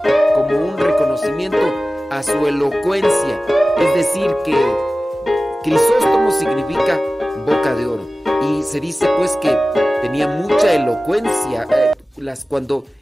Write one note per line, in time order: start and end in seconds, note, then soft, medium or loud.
0.04 0.49 D#4 medium
0.04 0.48 G#4 medium
0.04 0.48 C5 medium
0.04 0.47 D#5 medium
0.08 0.63 D#5 medium
0.48 0.77 D#4 soft
0.48 0.78 G#4 soft
0.48 0.78 D#5 soft
0.63 0.80 C#5 medium
0.78 1.23 D#4 medium
0.78 1.22 G#4 medium
0.78 1.22 C5 soft
0.78 1.21 D#5 medium
0.78 1.56 D#5 medium
1.22 1.51 D#4 soft
1.22 1.52 G#4 soft
1.22 1.53 D#5 soft
1.52 2.26 D#4 medium
1.52 2.28 G#4 medium
1.52 2.26 C5 medium
1.52 2.28 D#5 medium
1.57 2.35 C5 medium
2.27 2.72 D#4 medium
2.27 2.71 G#4 medium
2.27 2.72 C5 medium
2.27 2.70 D#5 medium
2.35 2.70 A#4 medium
2.71 3.02 D#4 soft
2.71 3.02 G#4 soft
2.71 3.02 D#5 soft
3.02 3.47 F4 medium
3.02 3.47 G#4 medium
3.02 3.47 A#4 medium
3.02 3.46 C#5 medium
3.02 3.49 C#5 medium
3.47 3.76 F4 soft
3.47 3.77 G#4 soft
3.47 3.77 C#5 soft
3.47 3.79 D#5 medium
3.77 4.22 F4 medium
3.77 4.21 G#4 medium
3.77 4.21 A#4 medium
3.77 4.20 C#5 medium
3.77 4.49 C#5 medium
4.21 4.51 F4 soft
4.21 4.51 G#4 soft
4.21 4.51 C#5 soft
4.51 5.25 F4 medium
4.51 5.26 G#4 medium
4.51 5.26 A#4 medium
4.56 5.75 C5 medium
5.26 5.71 F4 medium
5.26 5.71 G#4 medium
5.26 5.70 A#4 medium
5.71 6.00 F4 soft
5.71 6.01 G#4 soft
5.71 6.01 C#5 soft
5.75 6.04 A#4 medium
6.01 6.46 D#4 medium
6.01 6.45 G4 medium
6.01 6.45 A#4 medium
6.01 6.44 C#5 medium
6.05 6.80 G4 medium
6.45 6.74 D#4 soft
6.45 6.75 G4 soft
6.45 6.75 C#5 soft
6.75 7.20 D#4 medium
6.75 7.20 G4 medium
6.75 7.20 A#4 medium
6.75 7.19 C#5 medium
6.80 8.68 C#5 medium
7.20 7.50 D#4 soft
7.20 7.50 G4 soft
7.20 7.50 C#5 soft
7.50 8.26 D#4 medium
7.50 8.26 G4 medium
7.50 8.24 A#4 medium
7.50 8.27 C#5 medium
8.25 9.01 D#4 medium
8.25 9.01 G4 medium
8.25 9.00 A#4 medium
8.25 9.01 C#5 medium
9.01 9.45 D#4 medium
9.01 9.44 F#4 medium
9.01 9.45 G#4 medium
9.01 9.43 C#5 medium
9.05 9.47 C#5 medium
9.45 9.74 D#4 soft
9.45 9.75 F#4 soft
9.45 9.75 C#5 soft
9.45 9.74 D#5 medium
9.75 10.20 D#4 medium
9.75 10.19 F#4 medium
9.75 10.19 G#4 medium
9.75 10.18 C#5 medium
9.75 10.53 C#5 medium
10.19 10.48 D#4 soft
10.19 10.49 F#4 soft
10.19 10.49 C#5 soft
10.49 11.24 D#4 medium
10.49 11.24 F#4 medium
10.49 11.24 G#4 medium
10.49 11.26 C5 medium
10.49 11.21 F5 medium
11.24 11.69 D#4 medium
11.24 11.69 F#4 medium
11.24 11.69 G#4 medium
11.24 11.68 C5 medium
11.69 11.93 D#4 soft
11.69 11.93 F#4 soft
11.69 11.93 C5 soft
11.69 11.93 D#5 medium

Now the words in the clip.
como un reconocimiento a su elocuencia. Es decir, que Crisóstomo significa boca de oro. Y se dice pues que tenía mucha elocuencia. Eh, las, cuando